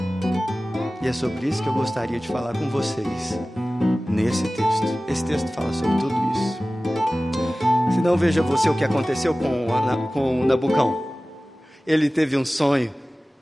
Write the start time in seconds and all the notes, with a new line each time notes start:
Already playing: B4
0.00 F#2
0.22 F#3 B3 F#4 B4
0.32 A4 B4
0.48 A2 G4
0.74 A3 C4 E4 F#4
1.00 E2
1.25 A3 C4 E4
1.37 G4
1.51 A2 A4
1.75 A3 C4 E4
2.01 E2
2.29 A3 C4 F#4
2.53 A2 G4
2.78 A3 C4 E4
3.05 E2 F#4
3.30 A3 C4 E4
3.56 B2
3.80 F#3 B3 D#4
4.07 F#2
4.30 F#3 B3 D#4 C5
4.44 B4
4.58 A2 A4
4.82 A3 C4 E4 G4
5.09 E2
5.33 A3 C4 F#4
5.58 E2 G4
5.84 G3 B3 E4 A4
5.98 G4
6.09 B2 A4
6.35 G3 B3 E4 F#4
6.60 A2
6.84 A3 C4 E4 G4
6.96 A4
7.07 B4
7.12 E2
7.33 A3 C4 E4 C5
7.60 B2 A4
7.86 F#3 B3 D#4
8.12 F#2
8.37 F#3 B3 F#4 B4
8.51 A4
8.63 A2 G4
8.89 A3 C4 E4 F#4
8.97 G4
9.03 F#4
9.14 E2
9.39 A3 C4 E4
9.43 E4
9.66 A2 A4
9.91 A3 C4 E4
10.16 E2
10.41 A3 C4 G4
10.67 A3 C4 E4 A4